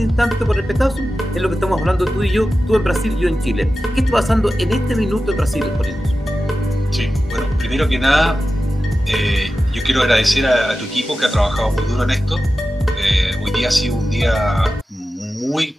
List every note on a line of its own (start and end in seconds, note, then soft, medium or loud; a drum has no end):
0.00 4.27 G1 medium
0.00 11.34 E3 medium
0.00 11.35 A3 medium
0.00 10.47 B3 medium
0.00 11.35 D4 medium
0.00 14.81 G4 medium
0.00 10.47 B4 medium
0.00 11.34 B4 medium
0.09 kick loud
0.24 claves medium
0.24 shaker medium
0.31 cross-stick loud
0.31 shaker medium
0.46 kick loud
0.53 claves medium
0.76 kick loud
0.76 shaker medium
0.97 claves soft
1.19 cross-stick loud
1.19 shaker medium
1.33 shaker medium
1.55 shaker soft
1.63 shaker medium
1.78 claves soft
1.86 kick loud
1.99 shaker medium
2.07 cross-stick loud
2.07 shaker medium
2.22 kick loud
2.29 claves medium
2.51 kick loud
2.51 shaker medium
2.73 claves soft
2.96 cross-stick loud
2.96 shaker medium
3.10 shaker medium
3.32 shaker soft
3.40 shaker medium
3.62 kick loud
3.76 claves medium
3.76 shaker medium
3.84 cross-stick loud
3.84 shaker medium
3.99 kick loud
4.07 claves medium
4.29 10.46 G1 medium
4.29 kick loud
4.29 shaker soft
4.51 cabasa medium
4.51 claves soft
4.72 cross-stick loud
4.72 shaker medium
4.87 shaker medium
4.95 cabasa medium
5.09 shaker soft
5.17 shaker soft
5.31 claves soft
5.39 kick loud
5.39 cabasa medium
5.53 5.76 D5 medium
5.53 shaker soft
5.61 cross-stick loud
5.61 shaker medium
5.75 kick loud
5.84 cabasa medium
5.84 claves medium
6.05 kick loud
6.05 shaker medium
6.27 6.63 D5 medium
6.27 cabasa medium
6.27 claves soft
6.49 cross-stick loud
6.49 shaker medium
6.63 shaker medium
6.71 cabasa medium
6.86 shaker soft
6.93 shaker soft
7.15 kick loud
7.15 cabasa medium
7.30 claves medium
7.30 shaker medium
7.38 cross-stick loud
7.38 shaker medium
7.52 kick medium
7.60 cabasa medium
7.60 claves medium
7.82 kick loud
7.82 riser medium
7.82 shaker medium
8.04 cabasa medium
8.04 claves medium
8.26 cross-stick loud
8.26 shaker medium
8.41 shaker medium
8.48 cabasa medium
8.62 shaker soft
8.70 shaker medium
8.84 claves medium
8.92 kick loud
8.92 cabasa medium
9.06 shaker soft
9.14 cross-stick loud
9.14 shaker medium
9.29 kick medium
9.36 cabasa medium
9.36 claves medium
9.58 kick loud
9.58 shaker medium
9.80 cabasa medium
9.80 claves medium
10.02 cross-stick loud
10.02 shaker medium
10.16 shaker medium
10.24 cabasa medium
10.38 shaker soft
11.34 14.81 G1 medium
11.34 14.81 E3 medium
11.34 kick loud
11.46 14.81 D4 medium
11.56 14.81 A3 medium
11.56 cabasa medium
11.56 claves medium
11.70 shaker medium
11.75 14.81 B4 medium
11.75 cross-stick loud
12.00 cabasa medium
12.14 shaker medium
12.36 claves medium
12.44 kick loud
12.44 cabasa medium
12.44 shaker soft
12.58 12.81 D5 medium
12.58 claves medium
12.58 shaker medium
12.80 kick loud
12.80 shaker soft
12.88 cross-stick loud
12.88 cabasa medium
12.88 claves medium
13.02 shaker medium
13.11 kick loud
13.32 cabasa medium
13.32 claves medium
13.46 13.70 B4 medium
13.46 shaker medium
13.54 cross-stick loud
13.68 shaker soft
13.76 cabasa medium
13.90 shaker medium
14.20 14.58 E5 medium
14.20 kick loud
14.20 cabasa medium
14.20 shaker soft
14.35 claves medium
14.35 shaker medium
14.57 kick loud
14.57 shaker soft
14.66 cross-stick loud
14.66 cabasa medium
14.66 claves medium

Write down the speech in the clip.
instante por el petazo es lo que estamos hablando tú y yo, tú en Brasil, yo en Chile. ¿Qué está pasando en este minuto en Brasil, Juan Sí, bueno, primero que nada, eh, yo quiero agradecer a, a, tu equipo que ha trabajado muy duro en esto. Eh, hoy día ha sido un día muy